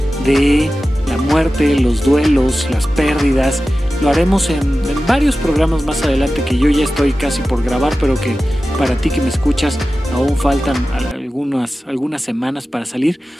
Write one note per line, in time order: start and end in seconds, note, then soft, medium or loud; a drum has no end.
0.00 0.10 G1 loud
0.00 0.81 D3 medium
0.00 0.81 G3 medium
0.00 0.81 A#3 medium
0.00 0.81 G4 medium
0.00 closed hi-hat soft
0.00 impact medium
0.12 0.46 G1 loud
0.12 0.45 G3 medium
0.12 0.45 A#3 medium
0.12 0.45 D4 medium
0.12 0.45 G4 medium
0.12 0.45 A#4 medium
0.12 open hi-hat loud
0.24 closed hi-hat soft
0.36 kick loud
0.36 clap loud
0.36 closed hi-hat medium
0.48 0.57 G2 loud
0.48 0.57 G3 medium
0.48 0.57 A#3 medium
0.48 0.57 D4 medium
0.48 0.57 G4 medium
0.48 0.57 A#4 medium
0.48 0.57 A#4 loud
0.48 closed hi-hat soft
0.60 0.81 G2 loud
0.60 0.80 G3 medium
0.60 0.80 A#3 medium
0.60 0.80 D4 medium
0.60 0.80 G4 medium
0.60 0.80 C5 medium
0.60 open hi-hat loud
0.72 closed hi-hat soft
0.83 1.05 D2 loud
0.83 4.58 D3 medium
0.83 2.70 A3 medium
0.83 1.04 A3 medium
0.83 1.04 C4 medium
0.83 2.70 C4 medium
0.83 1.04 D4 medium
0.83 1.04 F4 medium
0.83 6.46 F4 medium
0.83 1.04 A4 medium
0.83 kick loud
0.83 closed hi-hat medium
0.95 closed hi-hat soft
1.07 1.28 D2 loud
1.07 1.28 A3 medium
1.07 1.28 C4 medium
1.07 1.28 D4 medium
1.07 1.28 F4 medium
1.07 1.28 G4 loud
1.07 open hi-hat loud
1.19 closed hi-hat soft
1.19 high woodblock medium
1.30 1.52 D2 loud
1.30 1.51 A3 medium
1.30 1.51 C4 medium
1.30 1.51 D4 medium
1.30 1.51 F4 medium
1.30 1.51 A4 loud
1.30 1.51 A4 medium
1.30 kick loud
1.30 clap loud
1.30 closed hi-hat medium
1.42 closed hi-hat soft
1.54 1.75 D2 loud
1.54 1.75 A3 loud
1.54 1.75 C4 medium
1.54 1.75 D4 medium
1.54 1.75 F4 medium
1.54 1.75 C5 loud
1.54 open hi-hat loud
1.66 closed hi-hat soft
1.78 1.99 D2 loud
1.78 1.99 A3 medium
1.78 1.99 C4 medium
1.78 1.99 D4 medium
1.78 1.99 F4 medium
1.78 1.99 G4 medium
1.78 kick loud
1.78 closed hi-hat loud
1.90 closed hi-hat soft
2.01 2.34 D2 loud
2.01 2.34 A3 medium
2.01 2.34 C4 medium
2.01 2.34 D4 medium
2.01 2.34 F4 medium
2.01 2.34 A4 medium
2.01 open hi-hat loud
2.13 closed hi-hat soft
2.25 kick loud
2.25 clap loud
2.25 closed hi-hat medium
2.37 2.46 D2 medium
2.37 2.46 A3 medium
2.37 2.46 C4 medium
2.37 2.46 D4 medium
2.37 2.46 F4 medium
2.37 2.46 A4 medium
2.37 closed hi-hat soft
2.49 2.70 D2 loud
2.49 2.69 A3 medium
2.49 2.69 C4 medium
2.49 2.69 D4 medium
2.49 2.69 F4 medium
2.49 2.69 C5 medium
2.49 open hi-hat loud
2.61 closed hi-hat soft
2.72 2.94 A#1 loud
2.72 2.93 A#3 medium
2.72 8.35 A#3 medium
2.72 2.93 C4 medium
2.72 4.59 C4 medium
2.72 2.93 D4 medium
2.72 2.93 F4 medium
2.72 2.93 A#4 medium
2.72 kick loud
2.72 closed hi-hat medium
2.84 closed hi-hat soft
2.84 high woodblock medium
2.96 3.17 A#1 loud
2.96 3.17 A#3 medium
2.96 3.17 C4 medium
2.96 3.17 D4 medium
2.96 3.17 F4 medium
2.96 3.17 G4 loud
2.96 open hi-hat loud
3.08 closed hi-hat soft
3.08 high woodblock medium
3.19 3.41 A#1 loud
3.19 3.40 A#3 medium
3.19 3.40 C4 medium
3.19 3.40 D4 medium
3.19 3.40 F4 medium
3.19 3.40 A#4 loud
3.19 kick loud
3.19 clap loud
3.19 closed hi-hat medium
3.32 closed hi-hat soft
3.43 3.64 A#1 loud
3.43 3.64 A#3 medium
3.43 3.64 C4 medium
3.43 3.64 D4 medium
3.43 3.64 F4 medium
3.43 3.64 C5 loud
3.43 open hi-hat loud
3.55 closed hi-hat soft
3.67 3.88 A#1 loud
3.67 3.88 A#3 medium
3.67 3.88 C4 medium
3.67 3.88 D4 medium
3.67 3.88 F4 medium
3.67 3.88 G4 medium
3.67 kick loud
3.67 closed hi-hat medium
3.79 closed hi-hat soft
3.90 4.24 A#1 loud
3.90 4.23 A#3 medium
3.90 4.23 C4 medium
3.90 4.23 D4 medium
3.90 4.23 F4 medium
3.90 4.23 A#4 medium
3.90 open hi-hat loud
4.02 closed hi-hat soft
4.14 kick loud
4.14 clap loud
4.14 closed hi-hat medium
4.26 4.35 A#1 loud
4.26 4.35 A#3 medium
4.26 4.35 C4 medium
4.26 4.35 D4 medium
4.26 4.35 F4 medium
4.26 4.35 A#4 medium
4.26 closed hi-hat soft
4.38 4.59 A#1 loud
4.38 4.58 A#3 medium
4.38 4.58 C4 medium
4.38 4.58 D4 medium
4.38 4.58 F4 medium
4.38 4.58 C5 medium
4.38 open hi-hat loud
4.50 closed hi-hat soft
4.61 4.83 D#1 loud
4.61 6.48 D#3 medium
4.61 8.36 G3 medium
4.61 4.82 A#3 medium
4.61 4.82 D#4 medium
4.61 4.82 F4 medium
4.61 4.82 G4 medium
4.61 4.82 A#4 medium
4.61 kick loud
4.61 closed hi-hat medium
4.73 closed hi-hat soft
4.85 5.06 D#1 loud
4.85 5.06 A#3 medium
4.85 5.06 D#4 medium
4.85 5.06 F4 medium
4.85 5.06 G4 medium
4.85 5.06 A#4 loud
4.85 open hi-hat loud
4.97 clap soft
4.97 closed hi-hat soft
4.97 high woodblock medium
5.08 5.30 D#1 loud
5.08 5.29 A#3 medium
5.08 5.29 D#4 medium
5.08 5.29 F4 medium
5.08 5.29 G4 medium
5.08 5.29 A#4 medium
5.08 kick loud
5.08 clap loud
5.08 closed hi-hat medium
5.20 open hi-hat medium
5.32 5.53 D#1 loud
5.32 5.53 A#3 medium
5.32 5.53 D#4 medium
5.32 5.53 F4 medium
5.32 5.53 G4 medium
5.32 5.53 C5 loud
5.32 open hi-hat loud
5.44 closed hi-hat soft
5.56 5.89 D#1 loud
5.56 5.77 A#3 medium
5.56 5.77 D#4 medium
5.56 5.77 F4 medium
5.56 5.77 G4 medium
5.56 5.77 A#4 medium
5.56 kick loud
5.56 closed hi-hat medium
5.68 closed hi-hat soft
5.79 open hi-hat loud
5.91 6.01 D#1 loud
5.91 6.00 A#3 medium
5.91 6.00 D#4 medium
5.91 6.00 F4 medium
5.91 6.00 G4 medium
5.91 6.00 A#4 loud
5.91 closed hi-hat soft
6.03 6.12 D#1 loud
6.03 6.12 A#3 medium
6.03 6.12 D#4 medium
6.03 6.12 F4 medium
6.03 6.12 G4 medium
6.03 6.12 A#4 medium
6.03 kick loud
6.03 clap loud
6.03 closed hi-hat medium
6.15 6.24 D#2 loud
6.15 6.24 A#3 medium
6.15 6.24 D#4 medium
6.15 6.24 F4 medium
6.15 6.24 G4 medium
6.15 6.24 C5 loud
6.15 closed hi-hat soft
6.27 6.36 D#1 loud
6.27 6.37 A#3 medium
6.27 6.37 D#4 medium
6.27 6.37 F4 medium
6.27 6.37 G4 medium
6.27 6.37 A#4 medium
6.27 open hi-hat loud
6.38 6.48 D#2 loud
6.38 6.49 A#3 medium
6.38 6.49 D#4 medium
6.38 6.49 F4 medium
6.38 6.49 G4 medium
6.38 6.49 C5 medium
6.38 closed hi-hat soft
6.50 6.72 G1 loud
6.50 11.11 D3 medium
6.50 6.71 G3 medium
6.50 6.71 A#3 medium
6.50 6.71 D4 medium
6.50 6.71 G4 medium
6.50 8.37 G4 medium
6.50 6.71 A#4 medium
6.50 kick loud
6.50 closed hi-hat medium
6.62 closed hi-hat soft
6.62 high woodblock medium
6.74 6.95 G1 medium
6.74 6.95 G3 medium
6.74 6.95 A#3 medium
6.74 6.95 D4 medium
6.74 6.95 G4 medium
6.74 6.95 A4 loud
6.74 open hi-hat loud
6.86 closed hi-hat soft
6.86 high woodblock medium
6.97 7.19 G1 loud
6.97 7.18 G3 medium
6.97 7.18 A#3 medium
6.97 7.18 D4 medium
6.97 7.18 G4 medium
6.97 7.18 A#4 medium
6.97 7.18 A#4 loud
6.97 kick loud
6.97 clap loud
6.97 closed hi-hat medium
7.09 closed hi-hat soft
7.21 7.42 G1 loud
7.21 7.42 G3 medium
7.21 7.42 A#3 medium
7.21 7.42 D4 medium
7.21 7.42 G4 medium
7.21 7.42 C5 loud
7.21 open hi-hat loud
7.33 closed hi-hat soft
7.45 7.66 G1 loud
7.45 7.66 G3 medium
7.45 7.66 A#3 medium
7.45 7.65 D4 medium
7.45 7.66 G4 medium
7.45 7.66 A4 medium
7.45 kick loud
7.45 closed hi-hat medium
7.57 closed hi-hat soft
7.68 8.01 G1 medium
7.68 8.01 G3 medium
7.68 8.01 A#3 medium
7.68 8.01 D4 medium
7.68 8.01 G4 medium
7.68 8.01 A#4 medium
7.68 open hi-hat loud
7.80 closed hi-hat soft
7.92 kick loud
7.92 clap loud
7.92 closed hi-hat medium
8.04 8.13 G2 loud
8.04 8.13 G3 medium
8.04 8.13 A#3 medium
8.04 8.13 D4 medium
8.04 8.13 G4 medium
8.04 8.13 A#4 medium
8.04 closed hi-hat soft
8.15 8.37 G2 loud
8.15 8.36 G3 medium
8.15 8.36 A#3 medium
8.15 8.36 D4 medium
8.15 8.36 G4 medium
8.15 8.36 C5 medium
8.15 open hi-hat loud
8.28 closed hi-hat soft
8.39 8.61 D2 loud
8.39 8.60 A3 medium
8.39 10.26 A3 medium
8.39 8.60 C4 medium
8.39 11.11 C4 medium
8.39 8.60 D4 medium
8.39 8.60 F4 medium
8.39 11.11 F4 medium
8.39 8.60 A4 medium
8.39 kick loud
8.39 closed hi-hat medium
8.51 closed hi-hat soft
8.63 8.84 D2 loud
8.63 8.84 A3 medium
8.63 8.84 C4 medium
8.63 8.84 D4 medium
8.63 8.84 F4 medium
8.63 8.84 G4 loud
8.63 open hi-hat loud
8.75 closed hi-hat soft
8.75 high woodblock medium
8.86 9.08 D2 loud
8.86 9.07 A3 medium
8.86 9.07 C4 medium
8.86 9.07 D4 medium
8.86 9.07 F4 medium
8.86 9.07 A4 medium
8.86 9.07 A4 loud
8.86 kick loud
8.86 clap loud
8.86 closed hi-hat medium
8.98 closed hi-hat soft
9.10 9.31 D2 loud
9.10 9.31 A3 medium
9.10 9.31 C4 medium
9.10 9.31 D4 medium
9.10 9.31 F4 medium
9.10 9.31 C5 loud
9.10 open hi-hat loud
9.22 closed hi-hat soft
9.34 9.55 D2 medium
9.34 9.54 A3 medium
9.34 9.54 C4 medium
9.34 9.54 D4 medium
9.34 9.54 F4 medium
9.34 9.54 G4 medium
9.34 kick loud
9.34 closed hi-hat medium
9.46 closed hi-hat soft
9.57 9.90 D2 medium
9.57 9.90 A3 medium
9.57 9.90 C4 medium
9.57 9.90 D4 medium
9.57 9.90 F4 medium
9.57 9.90 A4 medium
9.57 open hi-hat loud
9.69 closed hi-hat soft
9.81 kick loud
9.81 clap loud
9.81 closed hi-hat medium
9.93 10.02 D2 loud
9.93 10.02 A3 medium
9.93 10.02 C4 medium
9.93 10.02 D4 medium
9.93 10.02 F4 medium
9.93 10.02 A4 medium
9.93 closed hi-hat soft
10.04 10.26 D2 loud
10.04 10.25 A3 medium
10.04 10.25 C4 medium
10.04 10.25 D4 medium
10.04 10.25 F4 medium
10.04 10.25 C5 medium
10.04 open hi-hat loud
10.16 closed hi-hat soft
10.28 10.50 A#1 loud
10.28 10.49 A#3 medium
10.28 11.11 A#3 medium
10.28 10.49 C4 medium
10.28 10.49 D4 medium
10.28 10.49 F4 medium
10.28 10.49 A#4 medium
10.28 kick loud
10.28 closed hi-hat medium
10.40 closed hi-hat soft
10.40 high woodblock medium
10.52 10.73 A#1 loud
10.52 10.73 A#3 medium
10.52 10.73 C4 medium
10.52 10.73 D4 medium
10.52 10.73 F4 medium
10.52 10.73 G4 loud
10.52 open hi-hat loud
10.64 closed hi-hat soft
10.64 high woodblock medium
10.75 10.97 A#1 loud
10.75 10.96 A#3 medium
10.75 10.96 C4 medium
10.75 10.96 D4 medium
10.75 10.96 F4 medium
10.75 10.96 A#4 medium
10.75 10.96 A#4 loud
10.75 kick loud
10.75 clap loud
10.75 closed hi-hat loud
10.87 closed hi-hat soft
10.99 11.11 A#1 loud
10.99 11.11 A#3 medium
10.99 11.11 C4 medium
10.99 11.11 D4 medium
10.99 11.11 F4 medium
10.99 11.11 C5 loud
10.99 open hi-hat loud